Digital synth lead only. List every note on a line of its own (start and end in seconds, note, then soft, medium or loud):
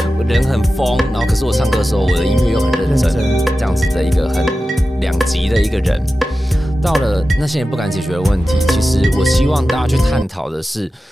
1.51 1.74 C5 medium
2.17 2.52 C5 medium
2.52 2.75 C5 medium
3.18 3.40 G4 medium
4.34 4.77 G4 medium
8.47 8.70 C5 loud
9.12 9.47 C5 loud
9.92 10.20 C5 medium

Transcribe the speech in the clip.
人很疯，然后可是我唱歌的时候，我的音乐又很认真，这样子的一个很两极的一个人。到了那些人不敢解决的问题，其实我希望大家去探讨的是